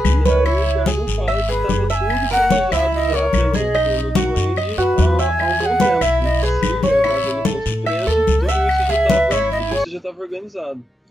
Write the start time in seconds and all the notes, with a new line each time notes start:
Already playing: G#4 B4
0.05 C#2, high conga, short guiro, claves
0.25 B4 C#5, high conga, short guiro
0.46 E4, high conga, long guiro, claves
0.66 high conga
0.86 G#4, high conga, short guiro
1.07 G#1, high conga, short guiro
1.28 E5, high conga, long guiro, claves
1.48 G#4 B4, high conga
1.69 F#1, high conga, short guiro
1.90 E5 A5, high conga, short guiro
1.95 G#5
2.10 high conga, long guiro, claves
2.30 A#4 F#5, high conga
2.50 C#5, high conga, short guiro
2.71 C#2 E4 E5, high conga, short guiro, claves
2.92 D#5, high conga, long guiro
3.12 A#4 C#5, high conga
3.33 B1, high conga, short guiro, claves
3.54 G#4 D#5, high conga, short guiro
3.74 D#4, high conga, long guiro, claves
3.95 high conga
4.15 F#4, high conga, short guiro
4.36 F#2, high conga, short guiro
4.56 D#5, high conga, long guiro, claves
4.78 F#2 F#4 B4, high conga
4.98 E2, high conga, short guiro
5.18 E5 G#5, high conga, short guiro
5.39 high conga, long guiro, claves
5.59 G#4 G#5, high conga
5.66 F#5
5.80 B4, high conga, short guiro
6.01 B1 E4 E5, high conga, short guiro, claves
6.21 D#5, high conga, long guiro
6.42 G#4 B4, high conga
6.63 A1, high conga, short guiro, claves
6.83 C#5, high conga, short guiro
7.04 E4, high conga, long guiro, claves
7.24 high conga
7.45 A4, high conga, short guiro
7.66 A2, high conga, short guiro
7.86 E5, high conga, long guiro, claves
8.07 D#2 A4 A#4, high conga
8.12 A4
8.27 C#2, high conga, short guiro
8.48 E5 F#5, high conga, short guiro
8.69 high conga, long guiro, claves
8.89 G#4 E5, high conga
9.10 B4, high conga, short guiro
9.30 G#1 E4 C#5, high conga, short guiro, claves
9.50 D#5, high conga, long guiro
9.71 G#4 C#5, high conga